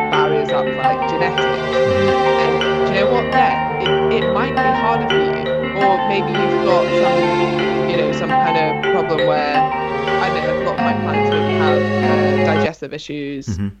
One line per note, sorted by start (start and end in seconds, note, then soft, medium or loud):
0.00 0.73 D2 medium
0.13 0.36 G4 medium
0.13 0.36 G4 loud
0.31 0.45 C3 medium
0.49 0.72 C5 medium
0.67 0.90 C4 medium
0.84 5.70 D#2 medium
0.84 0.98 C4 loud
0.84 0.96 G4 medium
0.84 3.11 G4 medium
0.84 3.11 C5 medium
0.84 1.07 G5 loud
1.01 1.14 G4 medium
1.01 1.25 A#4 loud
1.20 1.33 D3 loud
1.20 1.32 G4 medium
1.37 1.50 G4 medium
1.37 1.61 G4 medium
1.37 1.61 G4 loud
1.54 1.69 C3 medium
1.54 1.67 G4 medium
1.73 1.85 G4 loud
1.73 1.96 C5 medium
1.90 2.14 C4 medium
1.90 2.03 G4 loud
2.08 2.22 C4 loud
2.08 2.21 G4 loud
2.08 2.31 G5 loud
2.26 2.39 G4 medium
2.26 2.49 A#4 loud
2.44 2.57 D3 medium
2.44 2.56 G4 medium
2.61 2.85 G4 loud
2.61 2.85 G4 medium
2.61 2.74 G4 medium
2.79 2.93 C3 loud
2.79 2.92 G4 medium
2.97 3.10 G4 soft
2.97 3.20 C5 medium
3.15 3.38 C4 medium
3.32 3.46 C4 loud
3.32 3.56 G5 loud
3.50 3.74 A#4 loud
3.68 3.81 D3 loud
3.86 4.09 G4 medium
3.86 4.09 G4 loud
4.04 4.17 C3 medium
4.22 4.45 C5 medium
4.39 4.62 C4 medium
4.57 4.70 C4 loud
4.57 4.80 G5 loud
4.75 4.98 A#4 loud
4.92 5.06 D3 loud
5.10 5.33 G4 medium
5.10 5.33 G4 loud
5.28 5.41 C3 medium
5.46 5.69 C5 medium
5.63 5.87 C4 medium
5.81 9.43 D2 medium
5.81 5.95 C4 loud
5.81 5.93 F4 soft
5.81 8.08 F4 medium
5.81 8.09 C5 medium
5.81 6.04 G5 loud
5.99 6.12 F4 medium
5.99 6.22 A4 loud
6.17 6.30 D3 medium
6.17 6.29 F4 medium
6.34 6.47 F4 medium
6.34 6.58 G4 medium
6.34 6.58 G4 loud
6.52 6.66 C3 medium
6.52 6.65 F4 medium
6.70 6.83 F4 medium
6.70 6.93 C5 medium
6.88 7.11 C4 medium
6.88 7.00 F4 medium
7.05 7.19 C4 loud
7.05 7.18 F4 medium
7.05 7.29 G5 loud
7.23 7.36 F4 medium
7.23 7.46 A4 medium
7.41 7.54 D3 medium
7.41 7.53 F4 medium
7.59 7.71 F4 medium
7.59 7.82 G4 medium
7.76 7.90 C3 medium
7.76 7.89 F4 medium
7.94 8.06 F4 soft
7.94 8.17 C5 medium
8.12 8.35 C4 medium
8.29 8.43 C4 loud
8.29 8.53 G5 medium
8.48 8.71 A4 loud
8.66 8.79 D3 medium
8.83 9.06 G4 medium
8.83 9.06 G4 loud
9.01 9.14 C3 medium
9.19 9.42 C5 loud
9.36 9.59 C4 medium
9.54 10.67 D#2 medium
9.54 9.68 C4 loud
9.54 9.67 G4 medium
9.54 10.57 G4 medium
9.54 10.57 C#5 medium
9.54 9.77 G5 medium
9.72 9.85 G4 medium
9.72 9.95 A#4 medium
9.89 10.03 C#3 medium
9.89 10.02 G4 medium
10.07 10.20 G4 medium
10.07 10.31 G4 medium
10.25 10.38 C3 medium
10.25 10.38 G4 medium
10.42 10.55 G4 soft
10.42 10.66 C5 medium
10.61 10.77 C4 medium
10.78 12.66 G#2 medium
10.78 10.92 A#3 loud
10.78 11.01 C4 medium
10.78 12.66 F#4 medium
10.78 12.66 C#5 medium
10.78 11.01 F#5 medium
11.14 11.27 C#3 medium
11.14 11.37 G#4 medium
11.32 11.55 G#4 medium
11.49 11.63 C3 medium
11.49 11.72 F#4 medium
11.67 11.90 C5 medium
12.02 12.16 A#3 loud
12.02 12.26 C4 medium
12.02 12.26 F#5 medium
12.38 12.52 C#3 medium
12.38 12.61 G#4 medium
12.56 12.66 G#4 medium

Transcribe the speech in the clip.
barriers up like genetics. hmm And do you know what? Yeah, it, it might be harder for you. Or maybe you've got some, you know, some kind of problem where, I don't know, like a lot of my clients maybe have uh, digestive issues, Mhm.